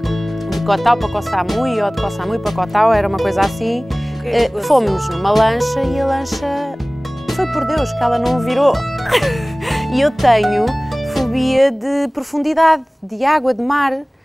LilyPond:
<<
  \new Staff \with { instrumentName = "Mandolin" } { \time 4/4 \key a \major \tempo 4 = 124 cis''4. b'8 cis''8 e''8 e''4 | cis''2~ cis''8 b'8 cis''4 | cis''4. b'8 a'8 cis''4 b'8~ | b'2~ b'8 cis''8 e''4 |
e''4. cis''8 e''8 fis''8 a''4 | a''4. fis''8 a''8 d''4. | }
  \new Staff \with { instrumentName = "Steel-string acoustic guitar" } { \clef bass \time 4/4 \key a \major << { <e cis' e' a'>4. e'2~ e'8 | a'4. e'2~ e'8 | fis'4. d'2~ d'8 | <b e' gis'>4. gis'2~ gis'8 |
a'4. e'2~ e'8 | <fis a d' fis'>4. d'2~ d'8 | } \\ { a,4 e4 a,4 e4 | a,4 e4 a,4 e4 | d4 fis4 a,4 cis8 d8 | e4 b4 b,4 fis8 gis8 |
a,4 e4 a,4 e4 | r4 fis4 a,4 fis4 | } >> }
  \new Staff \with { instrumentName = "Fingered electric bass" } { \clef bass \time 4/4 \key a \major a,,2 e,,2 | a,,2 e,,2 | d,2 cis,4 d,4 | e,2 cis,4 b,,4 |
a,,2 b,,4 cis,4 | d,4 b,,4 cis,4 d,4 | }
  \new DrumStaff \with { instrumentName = "Drums" } \drummode { \time 4/4 <bd sn>8 sn16 sn16 <hhp bd sn>8 sn8 <bd sn>8 sn8 <hhp bd sn>8 sn8 | <bd sn>8 sn8 <hhp bd sn>8 sn8 <bd sn>8 sn8 <hhp bd sn>8 sn8 | <bd sn>8 sn8 <hhp bd sn>8 sn8 <bd sn>8 sn8 <hhp bd sn>8 sn8 | <bd sn>8 sn16 sn16 <hhp bd sn>8 sn8 <bd sn>8 sn16 sn16 <hhp bd sn>8 sn8 |
<bd sn>8 sn16 sn16 <hhp bd sn>8 sn8 <bd sn>8 sn16 sn16 <hhp bd sn>8 sn8 | <bd sn>8 sn8 <hhp bd sn>8 sn8 <bd sn>8 sn8 <hhp bd sn>8 sn8 | }
>>